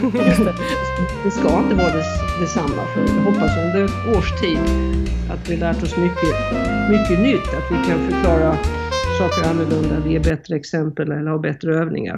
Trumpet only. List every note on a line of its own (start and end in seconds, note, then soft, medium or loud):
0.19 0.38 D#5 loud
0.36 0.58 D5 medium
0.59 1.17 C5 loud
1.15 1.77 A#4 medium
1.78 1.95 F5 loud
1.93 2.17 D#5 loud
2.18 2.75 D5 loud
2.73 3.40 C5 medium
3.38 3.54 F5 loud
3.53 3.79 E5 medium
3.78 4.34 D5 medium
4.33 4.96 C5 medium
5.92 6.14 A#4 medium
6.16 6.33 C5 loud
6.31 6.54 D#5 loud
6.54 6.70 E5 loud
6.68 6.92 F5 loud
6.93 7.10 E5 loud
7.09 7.32 D#5 medium
7.32 7.50 D5 medium
7.48 7.72 C5 medium
7.72 7.91 A#4 loud
7.89 8.11 G#4 medium
8.12 8.30 G4 loud
8.28 8.51 F4 medium
8.52 8.69 G#4 loud
8.67 8.91 A#4 medium
8.91 9.07 C5 loud
9.06 9.31 B4 loud
9.32 9.39 D5 loud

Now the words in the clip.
det. det. ska inte vara detsamma för jag hoppas under ett års tid att vi lärt oss mycket, mycket nytt, att vi kan förklara saker annorlunda eller ge bättre exempel eller ha bättre övningar.